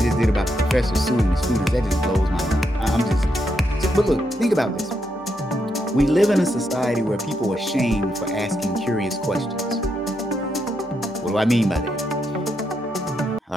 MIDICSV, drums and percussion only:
0, 0, Header, 1, 2, 480
1, 0, Start_track
1, 0, Key_signature, -2, "minor"
1, 0, Tempo, 480000
1, 230, Time_signature, 4, 2, 24, 8
1, 13385, End_track
2, 0, Start_track
2, 0, Title_t, "Drums"
2, 109, Note_on_c, 9, 70, 45
2, 110, Note_on_c, 9, 45, 80
2, 209, Note_off_c, 9, 70, 0
2, 210, Note_off_c, 9, 45, 0
2, 230, Note_on_c, 9, 36, 111
2, 233, Note_on_c, 9, 70, 39
2, 330, Note_off_c, 9, 36, 0
2, 333, Note_off_c, 9, 70, 0
2, 470, Note_on_c, 9, 46, 102
2, 470, Note_on_c, 9, 70, 87
2, 570, Note_off_c, 9, 46, 0
2, 570, Note_off_c, 9, 70, 0
2, 582, Note_on_c, 9, 70, 44
2, 682, Note_off_c, 9, 70, 0
2, 704, Note_on_c, 9, 70, 40
2, 709, Note_on_c, 9, 26, 119
2, 710, Note_on_c, 9, 36, 111
2, 804, Note_off_c, 9, 70, 0
2, 809, Note_off_c, 9, 26, 0
2, 810, Note_off_c, 9, 36, 0
2, 950, Note_on_c, 9, 46, 99
2, 957, Note_on_c, 9, 70, 91
2, 1050, Note_off_c, 9, 46, 0
2, 1057, Note_off_c, 9, 70, 0
2, 1064, Note_on_c, 9, 70, 47
2, 1164, Note_off_c, 9, 70, 0
2, 1190, Note_on_c, 9, 36, 111
2, 1193, Note_on_c, 9, 70, 39
2, 1290, Note_off_c, 9, 36, 0
2, 1293, Note_off_c, 9, 70, 0
2, 1428, Note_on_c, 9, 70, 78
2, 1430, Note_on_c, 9, 46, 101
2, 1528, Note_off_c, 9, 70, 0
2, 1530, Note_off_c, 9, 46, 0
2, 1549, Note_on_c, 9, 70, 45
2, 1550, Note_on_c, 9, 45, 84
2, 1649, Note_off_c, 9, 70, 0
2, 1650, Note_off_c, 9, 45, 0
2, 1666, Note_on_c, 9, 70, 39
2, 1670, Note_on_c, 9, 26, 116
2, 1670, Note_on_c, 9, 36, 112
2, 1670, Note_on_c, 9, 45, 86
2, 1766, Note_off_c, 9, 70, 0
2, 1770, Note_off_c, 9, 26, 0
2, 1770, Note_off_c, 9, 36, 0
2, 1770, Note_off_c, 9, 45, 0
2, 1910, Note_on_c, 9, 46, 100
2, 1912, Note_on_c, 9, 70, 85
2, 2010, Note_off_c, 9, 46, 0
2, 2012, Note_off_c, 9, 70, 0
2, 2033, Note_on_c, 9, 70, 44
2, 2133, Note_off_c, 9, 70, 0
2, 2150, Note_on_c, 9, 36, 109
2, 2152, Note_on_c, 9, 70, 40
2, 2250, Note_off_c, 9, 36, 0
2, 2252, Note_off_c, 9, 70, 0
2, 2390, Note_on_c, 9, 46, 102
2, 2394, Note_on_c, 9, 70, 82
2, 2490, Note_off_c, 9, 46, 0
2, 2494, Note_off_c, 9, 70, 0
2, 2507, Note_on_c, 9, 70, 53
2, 2607, Note_off_c, 9, 70, 0
2, 2626, Note_on_c, 9, 70, 35
2, 2630, Note_on_c, 9, 26, 117
2, 2630, Note_on_c, 9, 36, 115
2, 2726, Note_off_c, 9, 70, 0
2, 2730, Note_off_c, 9, 26, 0
2, 2730, Note_off_c, 9, 36, 0
2, 2866, Note_on_c, 9, 70, 95
2, 2870, Note_on_c, 9, 45, 86
2, 2870, Note_on_c, 9, 46, 101
2, 2966, Note_off_c, 9, 70, 0
2, 2970, Note_off_c, 9, 45, 0
2, 2970, Note_off_c, 9, 46, 0
2, 3001, Note_on_c, 9, 70, 54
2, 3101, Note_off_c, 9, 70, 0
2, 3110, Note_on_c, 9, 36, 115
2, 3110, Note_on_c, 9, 70, 40
2, 3210, Note_off_c, 9, 36, 0
2, 3210, Note_off_c, 9, 70, 0
2, 3230, Note_on_c, 9, 26, 38
2, 3230, Note_on_c, 9, 45, 85
2, 3330, Note_off_c, 9, 26, 0
2, 3330, Note_off_c, 9, 45, 0
2, 3350, Note_on_c, 9, 46, 98
2, 3351, Note_on_c, 9, 70, 88
2, 3450, Note_off_c, 9, 46, 0
2, 3451, Note_off_c, 9, 70, 0
2, 3473, Note_on_c, 9, 70, 50
2, 3573, Note_off_c, 9, 70, 0
2, 3590, Note_on_c, 9, 26, 120
2, 3590, Note_on_c, 9, 36, 113
2, 3591, Note_on_c, 9, 70, 35
2, 3690, Note_off_c, 9, 26, 0
2, 3690, Note_off_c, 9, 36, 0
2, 3691, Note_off_c, 9, 70, 0
2, 3830, Note_on_c, 9, 46, 102
2, 3835, Note_on_c, 9, 70, 92
2, 3930, Note_off_c, 9, 46, 0
2, 3935, Note_off_c, 9, 70, 0
2, 3948, Note_on_c, 9, 70, 51
2, 3951, Note_on_c, 9, 45, 81
2, 4048, Note_off_c, 9, 70, 0
2, 4051, Note_off_c, 9, 45, 0
2, 4063, Note_on_c, 9, 70, 38
2, 4163, Note_off_c, 9, 70, 0
2, 4312, Note_on_c, 9, 70, 79
2, 4412, Note_off_c, 9, 70, 0
2, 4426, Note_on_c, 9, 70, 50
2, 4526, Note_off_c, 9, 70, 0
2, 4549, Note_on_c, 9, 70, 38
2, 4649, Note_off_c, 9, 70, 0
2, 4790, Note_on_c, 9, 70, 92
2, 4890, Note_off_c, 9, 70, 0
2, 4910, Note_on_c, 9, 70, 47
2, 5010, Note_off_c, 9, 70, 0
2, 5025, Note_on_c, 9, 70, 32
2, 5125, Note_off_c, 9, 70, 0
2, 5266, Note_on_c, 9, 70, 85
2, 5366, Note_off_c, 9, 70, 0
2, 5378, Note_on_c, 9, 70, 45
2, 5390, Note_on_c, 9, 45, 73
2, 5478, Note_off_c, 9, 70, 0
2, 5490, Note_off_c, 9, 45, 0
2, 5509, Note_on_c, 9, 45, 74
2, 5511, Note_on_c, 9, 70, 36
2, 5609, Note_off_c, 9, 45, 0
2, 5611, Note_off_c, 9, 70, 0
2, 5753, Note_on_c, 9, 70, 90
2, 5853, Note_off_c, 9, 70, 0
2, 5876, Note_on_c, 9, 70, 49
2, 5976, Note_off_c, 9, 70, 0
2, 5999, Note_on_c, 9, 70, 38
2, 6099, Note_off_c, 9, 70, 0
2, 6234, Note_on_c, 9, 70, 85
2, 6334, Note_off_c, 9, 70, 0
2, 6356, Note_on_c, 9, 70, 53
2, 6456, Note_off_c, 9, 70, 0
2, 6477, Note_on_c, 9, 70, 36
2, 6577, Note_off_c, 9, 70, 0
2, 6707, Note_on_c, 9, 70, 84
2, 6807, Note_off_c, 9, 70, 0
2, 6826, Note_on_c, 9, 70, 50
2, 6926, Note_off_c, 9, 70, 0
2, 6951, Note_on_c, 9, 70, 35
2, 7051, Note_off_c, 9, 70, 0
2, 7070, Note_on_c, 9, 45, 71
2, 7170, Note_off_c, 9, 45, 0
2, 7197, Note_on_c, 9, 70, 90
2, 7297, Note_off_c, 9, 70, 0
2, 7308, Note_on_c, 9, 70, 52
2, 7408, Note_off_c, 9, 70, 0
2, 7435, Note_on_c, 9, 70, 39
2, 7535, Note_off_c, 9, 70, 0
2, 7668, Note_on_c, 9, 70, 86
2, 7768, Note_off_c, 9, 70, 0
2, 7790, Note_on_c, 9, 45, 70
2, 7790, Note_on_c, 9, 70, 52
2, 7890, Note_off_c, 9, 45, 0
2, 7890, Note_off_c, 9, 70, 0
2, 7912, Note_on_c, 9, 70, 36
2, 8012, Note_off_c, 9, 70, 0
2, 8154, Note_on_c, 9, 70, 82
2, 8254, Note_off_c, 9, 70, 0
2, 8273, Note_on_c, 9, 70, 47
2, 8373, Note_off_c, 9, 70, 0
2, 8391, Note_on_c, 9, 70, 38
2, 8491, Note_off_c, 9, 70, 0
2, 8622, Note_on_c, 9, 70, 85
2, 8722, Note_off_c, 9, 70, 0
2, 8759, Note_on_c, 9, 70, 45
2, 8859, Note_off_c, 9, 70, 0
2, 8863, Note_on_c, 9, 70, 40
2, 8963, Note_off_c, 9, 70, 0
2, 9109, Note_on_c, 9, 70, 85
2, 9209, Note_off_c, 9, 70, 0
2, 9230, Note_on_c, 9, 45, 70
2, 9234, Note_on_c, 9, 70, 53
2, 9330, Note_off_c, 9, 45, 0
2, 9334, Note_off_c, 9, 70, 0
2, 9350, Note_on_c, 9, 45, 73
2, 9353, Note_on_c, 9, 70, 37
2, 9450, Note_off_c, 9, 45, 0
2, 9453, Note_off_c, 9, 70, 0
2, 9588, Note_on_c, 9, 70, 88
2, 9688, Note_off_c, 9, 70, 0
2, 9708, Note_on_c, 9, 70, 50
2, 9808, Note_off_c, 9, 70, 0
2, 9828, Note_on_c, 9, 70, 35
2, 9928, Note_off_c, 9, 70, 0
2, 10070, Note_on_c, 9, 70, 81
2, 10170, Note_off_c, 9, 70, 0
2, 10191, Note_on_c, 9, 70, 54
2, 10291, Note_off_c, 9, 70, 0
2, 10314, Note_on_c, 9, 70, 40
2, 10414, Note_off_c, 9, 70, 0
2, 10551, Note_on_c, 9, 70, 89
2, 10651, Note_off_c, 9, 70, 0
2, 10669, Note_on_c, 9, 70, 51
2, 10769, Note_off_c, 9, 70, 0
2, 10795, Note_on_c, 9, 70, 39
2, 10895, Note_off_c, 9, 70, 0
2, 10910, Note_on_c, 9, 45, 71
2, 11010, Note_off_c, 9, 45, 0
2, 11026, Note_on_c, 9, 70, 83
2, 11126, Note_off_c, 9, 70, 0
2, 11151, Note_on_c, 9, 70, 53
2, 11251, Note_off_c, 9, 70, 0
2, 11275, Note_on_c, 9, 70, 41
2, 11375, Note_off_c, 9, 70, 0
2, 11502, Note_on_c, 9, 70, 81
2, 11602, Note_off_c, 9, 70, 0
2, 11620, Note_on_c, 9, 70, 52
2, 11630, Note_on_c, 9, 45, 71
2, 11720, Note_off_c, 9, 70, 0
2, 11730, Note_off_c, 9, 45, 0
2, 11753, Note_on_c, 9, 70, 36
2, 11853, Note_off_c, 9, 70, 0
2, 11987, Note_on_c, 9, 70, 82
2, 12087, Note_off_c, 9, 70, 0
2, 12106, Note_on_c, 9, 70, 46
2, 12206, Note_off_c, 9, 70, 0
2, 12231, Note_on_c, 9, 70, 39
2, 12331, Note_off_c, 9, 70, 0
2, 12464, Note_on_c, 9, 70, 80
2, 12564, Note_off_c, 9, 70, 0
2, 12584, Note_on_c, 9, 70, 46
2, 12684, Note_off_c, 9, 70, 0
2, 12704, Note_on_c, 9, 70, 37
2, 12804, Note_off_c, 9, 70, 0
2, 12953, Note_on_c, 9, 70, 80
2, 13053, Note_off_c, 9, 70, 0
2, 13070, Note_on_c, 9, 45, 74
2, 13071, Note_on_c, 9, 70, 48
2, 13170, Note_off_c, 9, 45, 0
2, 13171, Note_off_c, 9, 70, 0
2, 13185, Note_on_c, 9, 70, 34
2, 13189, Note_on_c, 9, 45, 74
2, 13285, Note_off_c, 9, 70, 0
2, 13289, Note_off_c, 9, 45, 0
2, 13385, End_track
0, 0, End_of_file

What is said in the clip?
just did about the professor suing the students that just blows my mind. I'm just so. But look, think about this. We live in a society where people are shamed for asking curious questions. What do I mean by that? All